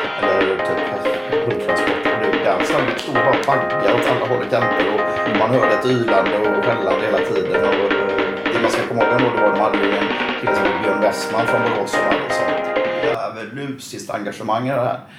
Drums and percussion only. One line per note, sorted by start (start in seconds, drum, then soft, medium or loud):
0.04 kick loud
0.04 closed hi-hat medium
0.04 crash medium
0.04 shaker medium
0.23 snare medium
0.23 closed hi-hat medium
0.23 shaker medium
0.32 closed hi-hat soft
0.41 snare loud
0.41 closed hi-hat medium
0.41 shaker medium
0.59 kick loud
0.59 closed hi-hat medium
0.59 shaker medium
0.69 closed hi-hat soft
0.77 snare soft
0.77 closed hi-hat medium
0.77 shaker medium
0.87 kick loud
0.87 closed hi-hat medium
0.96 shaker medium
1.05 snare soft
1.05 closed hi-hat medium
1.05 closed hi-hat soft
1.14 kick loud
1.14 snare loud
1.14 closed hi-hat medium
1.14 open hi-hat medium
1.23 snare medium
1.32 snare soft
1.32 closed hi-hat medium
1.32 shaker medium
1.42 kick loud
1.42 closed hi-hat soft
1.50 kick loud
1.50 closed hi-hat medium
1.50 shaker medium
1.60 snare soft
1.60 closed hi-hat soft
1.69 kick medium
1.69 closed hi-hat medium
1.69 shaker medium
1.78 snare medium
1.87 snare loud
1.87 closed hi-hat medium
1.87 shaker loud
1.97 snare soft
2.05 snare loud
2.05 closed hi-hat medium
2.05 shaker medium
2.15 kick medium
2.23 open hi-hat medium
2.23 shaker medium
2.33 snare loud
2.33 closed hi-hat medium
2.42 kick medium
2.42 snare loud
2.42 shaker medium
2.51 snare soft
2.51 open hi-hat medium
2.60 snare loud
2.60 closed hi-hat medium
2.60 shaker medium
2.70 snare loud
2.70 snare medium
2.70 closed hi-hat medium
2.79 snare loud
2.79 closed hi-hat medium
2.79 shaker medium
2.88 snare loud
2.88 closed hi-hat medium
2.97 kick loud
2.97 closed hi-hat medium
2.97 shaker medium
3.15 snare medium
3.15 closed hi-hat medium
3.15 shaker medium
3.25 closed hi-hat soft
3.33 snare loud
3.33 closed hi-hat medium
3.33 shaker medium
3.52 closed hi-hat medium
3.52 shaker medium
3.61 kick medium
3.61 closed hi-hat soft
3.70 closed hi-hat medium
3.70 shaker medium
3.80 kick loud
3.88 snare loud
3.88 closed hi-hat medium
3.88 shaker medium
3.98 snare loud
3.98 closed hi-hat medium
3.98 closed hi-hat soft
4.06 snare loud
4.06 closed hi-hat medium
4.06 open hi-hat medium
4.16 snare soft
4.25 closed hi-hat medium
4.25 shaker medium
4.34 kick loud
4.34 closed hi-hat soft
4.43 kick loud
4.43 closed hi-hat medium
4.43 shaker medium
4.53 snare soft
4.53 closed hi-hat soft
4.61 kick medium
4.61 closed hi-hat medium
4.61 shaker medium
4.71 snare medium
4.80 snare loud
4.80 closed hi-hat medium
4.80 shaker medium
4.89 snare soft
4.98 closed hi-hat medium
4.98 shaker medium
5.08 kick loud
5.16 closed hi-hat medium
5.16 shaker medium
5.26 snare medium
5.34 snare loud
5.34 closed hi-hat medium
5.34 shaker medium
5.44 kick loud
5.44 snare soft
5.53 open hi-hat medium
5.53 shaker medium
5.63 snare soft
5.63 snare medium
5.71 closed hi-hat medium
5.71 shaker medium
5.89 kick loud
5.89 closed hi-hat medium
5.89 shaker medium
6.07 snare medium
6.07 closed hi-hat medium
6.07 shaker medium
6.17 closed hi-hat soft
6.25 snare loud
6.25 closed hi-hat medium
6.25 shaker medium
6.44 kick loud
6.44 closed hi-hat medium
6.44 shaker medium
6.54 closed hi-hat soft
6.63 snare medium
6.63 closed hi-hat medium
6.63 shaker medium
6.72 kick loud
6.72 closed hi-hat medium
6.81 shaker medium
6.90 snare medium
6.90 closed hi-hat medium
6.90 closed hi-hat soft
6.99 kick loud
6.99 snare loud
6.99 closed hi-hat medium
6.99 open hi-hat medium
7.09 snare soft
7.17 snare soft
7.17 closed hi-hat medium
7.17 shaker medium
7.27 kick loud
7.27 closed hi-hat soft
7.35 kick loud
7.35 closed hi-hat medium
7.35 shaker medium
7.45 snare soft
7.45 closed hi-hat soft
7.54 kick medium
7.54 closed hi-hat medium
7.54 shaker medium
7.64 snare medium
7.72 snare loud
7.72 closed hi-hat medium
7.72 shaker medium
7.82 snare soft
7.90 snare loud
7.90 closed hi-hat medium
7.90 shaker medium
8.00 kick medium
8.09 open hi-hat medium
8.09 shaker medium
8.18 snare loud
8.18 closed hi-hat medium
8.27 kick medium
8.27 snare loud
8.27 shaker medium
8.37 snare soft
8.37 open hi-hat medium
8.45 snare loud
8.45 closed hi-hat medium
8.45 shaker medium
8.55 snare medium
8.55 snare loud
8.55 closed hi-hat medium
8.63 snare loud
8.63 closed hi-hat medium
8.63 shaker medium
8.73 snare loud
8.73 closed hi-hat medium
8.82 kick loud
8.82 closed hi-hat medium
8.82 shaker medium
9.00 snare medium
9.00 closed hi-hat medium
9.00 shaker medium
9.10 closed hi-hat soft
9.18 snare loud
9.18 closed hi-hat medium
9.18 shaker medium
9.37 closed hi-hat medium
9.37 shaker medium
9.46 kick loud
9.46 closed hi-hat soft
9.56 closed hi-hat medium
9.56 shaker medium
9.65 kick loud
9.73 snare loud
9.73 closed hi-hat medium
9.73 shaker medium
9.83 snare loud
9.83 closed hi-hat medium
9.83 closed hi-hat soft
9.92 snare loud
9.92 closed hi-hat medium
9.92 open hi-hat medium
10.02 snare loud
10.02 snare medium
10.02 closed hi-hat medium
10.10 snare loud
10.10 closed hi-hat medium
10.10 shaker medium
10.20 snare loud
10.20 closed hi-hat medium
10.29 snare loud
10.29 closed hi-hat medium
10.29 shaker medium
10.38 snare soft
10.38 closed hi-hat soft
10.46 kick medium
10.46 closed hi-hat medium
10.46 shaker medium
10.56 snare medium
10.65 snare loud
10.65 closed hi-hat medium
10.65 shaker medium
10.75 snare soft
10.83 closed hi-hat medium
10.83 shaker medium
10.93 kick medium
11.02 shaker medium
11.20 snare loud
11.20 shaker medium
11.29 snare loud
11.29 shaker medium
11.38 snare soft
11.38 snare loud
11.38 closed hi-hat medium
11.38 shaker medium
11.47 kick loud
11.47 snare loud
11.47 closed hi-hat medium
11.47 shaker medium
11.56 snare medium
11.56 shaker medium
11.61 snare medium
11.61 shaker medium
11.66 snare soft
11.66 snare loud
11.66 closed hi-hat medium
11.66 shaker medium
11.75 kick loud
11.75 closed hi-hat medium
11.75 shaker medium
11.93 snare medium
11.93 closed hi-hat medium
11.93 shaker medium
12.03 closed hi-hat soft
12.11 snare loud
12.11 closed hi-hat medium
12.11 shaker medium
12.30 kick loud
12.30 closed hi-hat medium
12.30 shaker medium
12.39 closed hi-hat soft
12.48 snare soft
12.48 closed hi-hat medium
12.48 shaker medium
12.57 kick loud
12.57 closed hi-hat medium
12.66 shaker medium
12.76 snare soft
12.76 closed hi-hat soft
12.76 closed hi-hat medium
12.84 kick loud
12.84 snare loud
12.84 closed hi-hat medium
12.84 open hi-hat medium
12.94 snare soft
13.03 snare soft
13.03 closed hi-hat medium
13.03 shaker medium